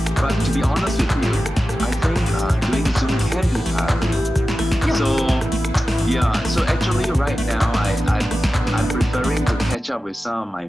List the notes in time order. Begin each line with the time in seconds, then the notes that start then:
Already playing: A1 E3 A3 G4
0.06 finger snap, cross-stick, closed hi-hat, shaker
0.17 A2, kick, clap, closed hi-hat, shaker
0.30 A1 A2, cross-stick, snare, closed hi-hat, shaker
0.40 A1 G2, open hi-hat
0.53 closed hi-hat, shaker
0.63 A2, kick, cross-stick, closed hi-hat, shaker
0.76 A2, snare, closed hi-hat, shaker
0.87 A1 A3, cross-stick, open hi-hat
0.99 kick, snare, closed hi-hat, shaker
1.10 A2, kick, cross-stick, clap, closed hi-hat, shaker
1.23 A2, snare, closed hi-hat, shaker
1.33 G1 G2, open hi-hat
1.46 finger snap, cross-stick, closed hi-hat, shaker
1.56 A2, kick, snare, closed hi-hat, shaker
1.69 A2, cross-stick, closed hi-hat, shaker
1.80 A1 A3, open hi-hat
1.92 finger snap, cross-stick, closed hi-hat, shaker
2.03 A2, kick, clap, closed hi-hat, shaker
2.16 A1 A2, kick, cross-stick, snare, open hi-hat, shaker
2.26 A1 G2, open hi-hat
2.39 closed hi-hat, shaker
2.49 A2, kick, cross-stick, closed hi-hat, shaker
2.62 A2, snare, clap, closed hi-hat, shaker
2.73 A1 A3, cross-stick, open hi-hat
2.85 kick, snare, closed hi-hat, shaker
2.96 A2, kick, cross-stick, clap, closed hi-hat, shaker
3.09 A2, snare, closed hi-hat, shaker
3.19 A1 G2, open hi-hat
3.32 finger snap, cross-stick, closed hi-hat, shaker
3.43 A2 B3 E4, kick, closed hi-hat, crash, shaker
3.55 A2, cross-stick, closed hi-hat, shaker
3.66 A1 A3, open hi-hat
3.78 finger snap, cross-stick, closed hi-hat, shaker
3.89 A2, kick, clap, closed hi-hat, shaker
4.02 A1 A2, cross-stick, snare, closed hi-hat, shaker
4.12 A1 G2 G4, open hi-hat
4.25 closed hi-hat, shaker
4.36 A2, kick, cross-stick, closed hi-hat, shaker
4.48 A2, snare, closed hi-hat, shaker
4.59 A1 A3 E4, cross-stick, open hi-hat
4.71 kick, snare, closed hi-hat, shaker
4.82 A2, kick, cross-stick, clap, closed hi-hat, shaker
4.95 A2, snare, closed hi-hat, shaker
5.05 G1 G2, open hi-hat
5.18 finger snap, cross-stick, closed hi-hat, shaker
5.29 A2, kick, snare, closed hi-hat, shaker
5.41 A2, cross-stick, closed hi-hat, shaker
5.52 A1 A3, open hi-hat
5.65 finger snap, cross-stick, closed hi-hat, shaker
5.75 A2, kick, clap, closed hi-hat, shaker
5.88 A1 A2, cross-stick, snare, open hi-hat, shaker
5.98 A1 G2, open hi-hat
6.11 closed hi-hat, shaker
6.22 A2, kick, cross-stick, closed hi-hat, shaker
6.34 A2, snare, clap, closed hi-hat, shaker
6.45 A1 A3, cross-stick, open hi-hat
6.58 kick, snare, closed hi-hat, shaker
6.68 A2, kick, cross-stick, clap, closed hi-hat, shaker
6.81 A2, snare, closed hi-hat, shaker
6.91 G1 G2, open hi-hat
7.04 finger snap, cross-stick, closed hi-hat, shaker
7.15 A2 D4, kick, closed hi-hat, shaker
7.27 A2, cross-stick, closed hi-hat, shaker
7.38 A1 A3, open hi-hat
7.51 finger snap, cross-stick, closed hi-hat, shaker
7.61 A2, kick, clap, closed hi-hat, shaker
7.74 A1 A2, cross-stick, snare, closed hi-hat, shaker
7.84 A1 G2, open hi-hat
7.97 closed hi-hat, shaker
8.08 A2, kick, cross-stick, closed hi-hat, shaker
8.20 A2, snare, closed hi-hat, shaker
8.31 A1 A3, cross-stick, open hi-hat
8.44 kick, snare, closed hi-hat, shaker
8.54 A2, kick, cross-stick, clap, closed hi-hat, shaker
8.67 A2, snare, closed hi-hat, shaker
8.77 G1 G2, open hi-hat
8.90 finger snap, cross-stick, closed hi-hat, shaker
9.01 A2, kick, snare, closed hi-hat, shaker
9.13 A2, cross-stick, closed hi-hat, shaker
9.24 A1 A3, open hi-hat
9.37 finger snap, cross-stick, closed hi-hat, shaker
9.47 A2, kick, clap, closed hi-hat, shaker
9.60 A1 A2, cross-stick, snare, open hi-hat, shaker
9.70 A1 G2, open hi-hat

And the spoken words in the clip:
But to be honest with you, I think uh, doing Zoom can be tiring. Yeah. So, yeah. So actually, right now, I, I'm I'm preferring to catch up with some of my